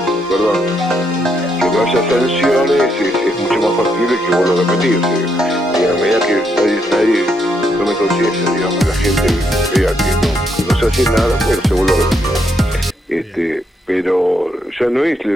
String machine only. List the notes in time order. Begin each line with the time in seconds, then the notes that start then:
Already playing: F4 A#4 G#5 D6
0.31 C5 A#5 D#6
1.25 G#4 F5
2.91 F4 A#4 G#5 D6
4.09 C5 A#5 D#6
5.03 G#4 F5
6.68 F4 G#4 A#4 D6
7.87 F4 C5 A#5 D#6
8.81 G#4 F5 D#6
10.47 A#4 G#5 D6
11.64 C5 A#5 D#6
12.59 G#4 F5